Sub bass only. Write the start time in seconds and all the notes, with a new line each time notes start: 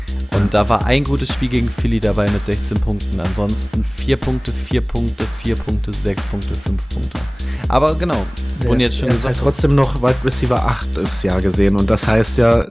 0.08 C2
0.56 C2
1.05 C2
1.54 C2
2.03 G1
2.52 C2
3.00 C2
3.49 C2
3.98 C2
4.47 C2
4.95 C2
5.44 C2
5.93 G1
6.42 C2
6.91 C2
7.39 C2
7.88 C2
8.37 C2
8.86 C2
9.34 C2
9.83 G1
10.32 C2
10.81 C2
11.30 C2
11.78 C2
12.27 C2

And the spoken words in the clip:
Und Ja. da war ein gutes Spiel gegen Philly dabei mit 16 Punkten. Ansonsten 4 Punkte, 4 Punkte, 4 Punkte, 6 Punkte, 5 Punkte. Aber genau, wurden jetzt schon er gesagt. Ist halt trotzdem noch Wide Receiver 8 aufs Jahr gesehen und das heißt ja,